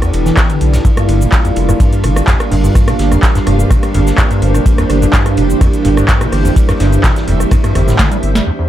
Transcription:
Already playing: E3 B3 D4 E4 G4 A4 D5 F#5
0.02 E2, cross-stick, closed hi-hat, ride, shaker
0.13 E1, open hi-hat, ride
0.26 E3, snare, closed hi-hat, shaker
0.37 kick, snare, clap, closed hi-hat, ride, shaker
0.50 D3, closed hi-hat, ride, shaker
0.61 B1, open hi-hat, ride
0.73 E2, snare, open hi-hat, ride, shaker
0.85 G2 G3 A#3 D4 F4, kick, closed hi-hat, ride, shaker
0.97 G2, cross-stick, closed hi-hat, shaker
1.08 G1, open hi-hat, ride
1.21 C3 G4, closed hi-hat, shaker
1.29 F5, kick, cross-stick, snare, clap, closed hi-hat, ride, shaker
1.45 F2, closed hi-hat, shaker
1.56 F1, open hi-hat, ride
1.65 G2 C5, cross-stick, closed hi-hat, shaker
1.80 G2, kick, closed hi-hat, ride, shaker
1.93 closed hi-hat, shaker
2.03 G1 C3, cross-stick, open hi-hat, ride
2.16 cross-stick, closed hi-hat, ride, shaker
2.27 F2, kick, snare, clap, closed hi-hat, ride, shaker
2.40 cross-stick, closed hi-hat, shaker
2.51 G1 G2, open hi-hat
2.64 G2, closed hi-hat, shaker
2.75 kick, cross-stick, closed hi-hat, ride, shaker
2.88 C3, cross-stick, closed hi-hat, shaker
2.99 G1, snare, open hi-hat, ride
3.12 F2, cross-stick, closed hi-hat, shaker
3.23 kick, snare, clap, closed hi-hat, ride, shaker
3.35 G2, snare, closed hi-hat, shaker
3.47 F1 G2, cross-stick, open hi-hat, ride
3.59 closed hi-hat, shaker
3.71 C3, kick, cross-stick, closed hi-hat, ride, shaker
3.83 cross-stick, closed hi-hat, ride, shaker
3.94 G1 F2, open hi-hat, ride
4.06 snare, closed hi-hat, shaker
4.18 G2, kick, cross-stick, snare, clap, closed hi-hat, ride, shaker
4.31 G2, closed hi-hat, ride, shaker
4.42 G1, open hi-hat, ride
4.54 C3, cross-stick, open hi-hat, ride, shaker
4.66 E3, kick, closed hi-hat, ride, shaker
4.78 F2, cross-stick, closed hi-hat, shaker
4.90 G1, cross-stick, open hi-hat, ride
5.02 G2, closed hi-hat, shaker
5.13 G2, kick, snare, clap, closed hi-hat, ride, shaker
5.26 cross-stick, closed hi-hat, shaker
5.37 F1 C3, open hi-hat, ride
5.42 E5
5.50 closed hi-hat, shaker
5.61 F2, kick, cross-stick, closed hi-hat, ride, shaker
5.73 closed hi-hat, shaker
5.84 G1 G2, open hi-hat, ride
5.97 G2, cross-stick, closed hi-hat, ride, shaker
6.08 kick, snare, clap, closed hi-hat, ride, shaker
6.21 C3, cross-stick, closed hi-hat, shaker
6.32 G1, cross-stick, open hi-hat
6.45 F2, closed hi-hat, shaker
6.56 kick, closed hi-hat, ride, shaker
6.69 G2, cross-stick, closed hi-hat, shaker
6.80 G1 G2, snare, open hi-hat, ride
6.92 closed hi-hat, shaker
7.04 C3, kick, cross-stick, snare, clap, closed hi-hat, ride, shaker
7.16 snare, closed hi-hat, shaker
7.27 F1 F2, open hi-hat, ride
7.40 cross-stick, closed hi-hat, shaker
7.51 G2, kick, cross-stick, closed hi-hat, ride, shaker
7.64 G2, cross-stick, closed hi-hat, ride, shaker
7.75 G1 F2, cross-stick, open hi-hat, ride
7.88 A2, snare, closed hi-hat, shaker
7.99 D3, kick, snare, clap, closed hi-hat, ride, shaker
8.11 G3, closed hi-hat, ride, shaker
8.23 G1, open hi-hat
8.35 G3, snare, open hi-hat, shaker
8.47 E2 E3 D4 E4 G4
8.56 E2 A4

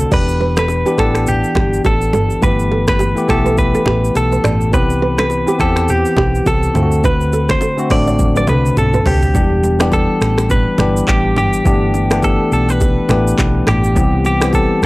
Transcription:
Already playing: D3 A3 C4 F#4 A4
0.11 E1 E3 B3 D4 G4 B4 D5, kick, crash, low conga, shaker
0.28 shaker
0.41 B4
0.57 A4 B4, finger snap, cross-stick, low bongo, shaker
0.68 high bongo, shaker
0.85 E3 B3 D4 G4, shaker
0.97 A1 E3 B3 D4 G4 A4, finger snap, kick, cross-stick, shaker
1.15 finger snap, cross-stick, shaker
1.27 G4, low conga, shaker
1.44 shaker
1.55 G1 G4, finger snap, kick, cross-stick, low bongo, low conga
1.73 shaker
1.85 A1 G4 A4, kick, high bongo, shaker
2.01 shaker
2.13 G1 A4, mid tom, low bongo, shaker
2.30 shaker
2.41 G1 E3 A3 B3 G4 B4, kick, low conga, shaker
2.59 shaker
2.71 A4
2.88 B4, finger snap, kick, cross-stick, low bongo, shaker
2.99 G4, high bongo, shaker
3.16 E3 A3 B3 G4, shaker
3.28 B1 E3 A3 B3 G4 A4, finger snap, kick, cross-stick, shaker
3.46 B4, shaker
3.58 B4, kick, low conga, shaker
3.75 A4, shaker
3.86 A1 G4, finger snap, cross-stick, low bongo, low conga
4.05 shaker
4.15 B1 A4, high bongo, shaker
4.32 B4, shaker
4.44 A1 D5, finger snap, cross-stick, mid tom, low bongo, shaker
4.61 shaker
4.72 C2 E3 B3 C4 G4 B4 C5, kick, low conga, shaker
4.90 shaker
5.02 B4
5.18 A4 B4, finger snap, cross-stick, low bongo, shaker
5.30 high bongo, shaker
5.46 E3 B3 C4 G4, shaker
5.58 E2 E3 B3 C4 G4 A4, finger snap, kick, cross-stick, shaker
5.76 finger snap, cross-stick, shaker
5.88 G4, low conga, shaker
6.05 shaker
6.17 B1 G4, finger snap, kick, cross-stick, low bongo, low conga
6.35 shaker
6.46 C2 G4 A4, kick, high bongo, shaker
6.63 shaker
6.74 D2 D3 A3 C4 F4 A4, mid tom, low bongo, shaker
6.83 F#4
6.92 shaker
7.04 B4, kick, low conga, shaker
7.21 shaker
7.33 A4, shaker
7.49 C5, finger snap, kick, cross-stick, low bongo, shaker
7.61 A4, high bongo, shaker
7.77 D3 A3 C4 F#4, shaker
7.89 A1 D3 A3 C4 D4 C5 D5, finger snap, kick, cross-stick, open hi-hat, shaker
8.07 D5, shaker
8.19 kick, high tom, low conga, shaker
8.36 B4 D5, high tom, shaker
8.47 C2 A4 B4, mid tom, low bongo, low conga, shaker
8.65 mid tom, shaker
8.77 B1 A4, mid tom, high bongo, shaker
8.94 B4, mid tom, shaker
9.06 C2 G4 C5, floor tom, open hi-hat, low bongo, shaker
9.23 floor tom, shaker
9.34 E1 E3 G3 B3 D4 G4, kick, low conga, shaker
9.64 low bongo, shaker
9.79 E3 G3 B3 D4 G4, finger snap, cross-stick, low bongo, shaker
9.92 A4, kick, high bongo, shaker
10.21 A1, finger snap, cross-stick, shaker
10.38 finger snap, cross-stick, high bongo, shaker
10.50 B4, kick, high bongo, low conga, shaker
10.78 G1 E3 G3 B3 D4 G4, finger snap, cross-stick, low bongo, low conga, shaker
10.97 shaker
11.08 A1 G4, kick, clap, high bongo, shaker
11.36 G1 G4, mid tom, low bongo, shaker
11.53 shaker
11.64 G1 E3 A3 B3 D4 G4, kick, low conga, shaker
11.94 low bongo, shaker
12.10 E3 A3 B3 D4 G4, finger snap, cross-stick, low bongo, shaker
12.22 A4, kick, high bongo, shaker
12.52 B1 A4, shaker
12.69 B4, high bongo, shaker
12.81 kick, high bongo, low conga, shaker
13.09 A1 E3 A3 B3 D4 G4, finger snap, cross-stick, low bongo, low conga, shaker
13.27 shaker
13.38 B1, kick, clap, high bongo, shaker
13.67 A1 G4, finger snap, cross-stick, mid tom, low bongo, shaker
13.84 shaker
13.95 C2 E3 G3 B3 C4 G4, kick, low conga, shaker
14.25 G4, low bongo, shaker
14.41 E3 G3 B3 C4 G4, finger snap, cross-stick, low bongo, shaker
14.53 A4, kick, high bongo, shaker
14.83 E2

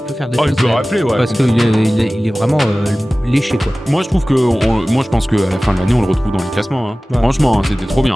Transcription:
Already playing: D3 G3 E4 B4
0.08 G4, closed hi-hat, shaker
0.34 D4 E4 G4 A4 B4, mid tom, open hi-hat, shaker
0.47 closed hi-hat, djembe bass, shaker
0.59 E4, clap, closed hi-hat, shaker
0.73 D4 E4 G4 D5
0.84 E5, mid tom, open hi-hat, djembe tone, shaker
0.98 closed hi-hat, shaker
1.09 D4 E4 G4, closed hi-hat, djembe tone, shaker
1.35 B4, open hi-hat, shaker
1.48 D4 E4 G4, closed hi-hat, mid tom, djembe tone, shaker
1.60 D4, clap, closed hi-hat, shaker
1.73 closed hi-hat, djembe slap
1.85 B4 E5, open hi-hat, shaker
1.99 D4 E4 A4, djembe bass, shaker
2.10 G4, closed hi-hat, shaker
2.35 D4 E4 G4 B4, mid tom, open hi-hat, shaker
2.49 closed hi-hat, djembe tone, shaker
2.60 E4, clap, closed hi-hat, shaker
2.75 D4 E4 G4
2.86 E5, open hi-hat, djembe tone, shaker
3.00 closed hi-hat, shaker
3.11 D4 E4 G4 C#5, kick, closed hi-hat, djembe tone, shaker
3.36 B4, open hi-hat, shaker
3.50 D4 E4 G4, closed hi-hat, mid tom, djembe slap, djembe tone, shaker
3.61 D4, kick, clap, closed hi-hat, shaker
3.75 closed hi-hat, djembe slap
3.86 E5, open hi-hat, shaker
4.01 D4 E4 A4, shaker
4.12 D4 E4 G4, kick, closed hi-hat, shaker
4.37 B4, mid tom, open hi-hat, shaker
4.51 D4 E4 G4, closed hi-hat, djembe bass, shaker
4.62 D4, kick, clap, closed hi-hat, shaker
4.87 E5, mid tom, open hi-hat, djembe tone, shaker
5.01 D4 E4 A4, closed hi-hat, shaker
5.12 D4 E4 G4, kick, closed hi-hat, djembe tone, shaker
5.38 B4, open hi-hat, shaker
5.51 D4 E4 G4, closed hi-hat, mid tom, djembe slap, djembe tone, shaker
5.63 D4 E4 G4, kick, clap, closed hi-hat, shaker
5.77 closed hi-hat, djembe slap
5.88 B4, kick, open hi-hat, shaker
6.02 D4 E4 G4, djembe bass, shaker
6.13 D4 E4 G4, kick, closed hi-hat, shaker
6.39 D4 E4 G4, mid tom, open hi-hat, shaker
6.52 closed hi-hat, djembe tone, shaker
6.78 high tom
6.89 mid tom
7.03 mid tom
7.13 E1 D3 G3 B3 D4 E4 G4, kick, closed hi-hat, djembe tone, low conga, shaker
7.39 B4, open hi-hat, djembe tone, shaker
7.53 B1 D4 E4 G4, closed hi-hat, mid tom, djembe slap, high conga, low conga, shaker
7.65 D4, kick, clap, closed hi-hat, djembe tone, shaker
7.79 closed hi-hat, djembe slap
7.90 E1 D5 E5, open hi-hat, high conga, djembe tone, shaker
8.04 D4 E4 A4, high conga

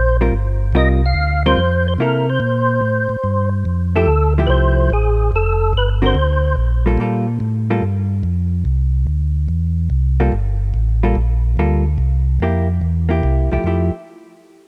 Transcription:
Already playing: A#1 C5
0.21 G3 C4 F4 A#4
0.32 G1
0.73 C2 G3 C4 F4 A#4 D#5
1.06 F5
1.14 D2
1.46 G3 C4 F4 A#4 C5
1.57 F2
1.88 C5
1.98 C3 A#3 E4 A4 A#4
2.30 C5
2.40 A#2
2.81 A2
3.09 A2
3.24 G2
3.65 F2
3.96 F3 A3 E4 G4 A4
4.06 D2
4.38 F3 A3 E4 G4
4.47 C2 B4 C5
4.90 A1 G#4
5.32 F1 A4
5.73 G1
5.77 B4
6.02 D3 C4 F#4 A#4 C5
6.15 D2
6.56 A#1
6.86 G3 A#3 F4 A4
6.98 A#2 G3 A#3 F4 A4
7.40 A2
7.70 G3 A#3 F4 A4
7.82 G2
8.23 F2
8.65 C2
9.07 D2
9.48 E2
9.90 C2
10.20 G3 A#3 F4 A4
10.32 G1
10.74 A1
11.03 G3 A#3 F4 A4
11.15 A#1
11.57 D2 G3 A#3 F4 A4
11.98 C2
12.40 F2 A#3 E4 G4
12.81 E2
13.09 A#3 E4 G4
13.23 C2
13.51 C2 F3 A3 E4 G4
13.64 F2 F3 A3 E4 G4

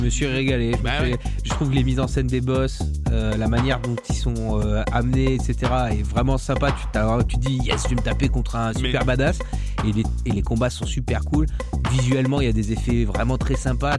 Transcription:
Already playing: G1
0.10 shaker
0.22 open hi-hat, shaker
0.35 F1, shaker
0.48 kick, shaker
0.73 G1, cross-stick, open hi-hat, shaker
0.87 shaker
0.99 kick, shaker
1.13 cross-stick, shaker
1.25 G1, open hi-hat, shaker
1.39 shaker
1.51 kick, clap, shaker
1.65 shaker
1.77 A#1, open hi-hat, shaker
1.90 shaker
2.03 C2, kick, shaker
2.17 shaker
2.29 open hi-hat, shaker
2.42 D#2, shaker
2.55 kick, shaker
2.80 D2, open hi-hat, shaker
2.94 shaker
3.06 A#1, kick, shaker
3.20 shaker
3.32 cross-stick, open hi-hat, shaker
3.46 C2, shaker
3.58 kick, clap, shaker
3.71 cross-stick, shaker
3.84 cross-stick, open hi-hat, shaker
3.97 cross-stick, shaker
4.10 A1, kick, shaker
4.24 shaker
4.36 open hi-hat, shaker
4.49 G1, shaker
4.62 kick, shaker
4.87 A1, cross-stick, open hi-hat, shaker
5.01 shaker
5.13 kick, shaker
5.27 cross-stick, shaker
5.39 A1, open hi-hat, shaker
5.53 shaker
5.65 kick, clap, shaker
5.79 shaker
5.91 C2, open hi-hat, shaker
6.04 shaker
6.17 F1, kick, shaker
6.30 shaker
6.43 open hi-hat, shaker
6.56 A1, cross-stick, shaker
6.68 kick, clap, shaker
6.82 shaker
6.94 G1, open hi-hat, shaker
7.08 shaker
7.20 F1, kick, shaker
7.34 G1, shaker
7.46 cross-stick, open hi-hat, shaker
7.59 F1, shaker
7.72 kick, clap, shaker
7.85 G1, cross-stick, shaker
7.98 F1, cross-stick, open hi-hat, shaker
8.11 A1, cross-stick, shaker
8.23 G1, kick, shaker
8.37 shaker
8.49 open hi-hat, shaker
8.63 F1, shaker
8.75 kick, shaker
9.01 G1, cross-stick, open hi-hat, shaker
9.15 shaker
9.27 kick, shaker
9.40 cross-stick, shaker
9.53 G1, open hi-hat, shaker
9.66 shaker
9.79 kick, clap, shaker
9.92 shaker
10.04 A#1, open hi-hat, shaker
10.18 shaker
10.30 C2, kick, shaker
10.44 shaker
10.56 open hi-hat, shaker
10.70 D#2, shaker
10.82 kick, shaker
11.08 D2, open hi-hat, shaker
11.22 shaker
11.34 A#1, kick, shaker
11.47 shaker
11.60 cross-stick, open hi-hat, shaker
11.73 C2, shaker
11.86 kick, clap, shaker
11.99 cross-stick, shaker
12.11 cross-stick, open hi-hat, shaker
12.25 cross-stick, shaker
12.37 A1, kick, shaker
12.51 shaker
12.63 open hi-hat, shaker
12.77 G1, shaker
12.89 kick, shaker
13.15 A1, cross-stick, open hi-hat, shaker
13.29 shaker
13.41 kick, shaker
13.54 cross-stick, shaker
13.67 A1, open hi-hat, shaker
13.80 shaker
13.92 kick, clap, shaker

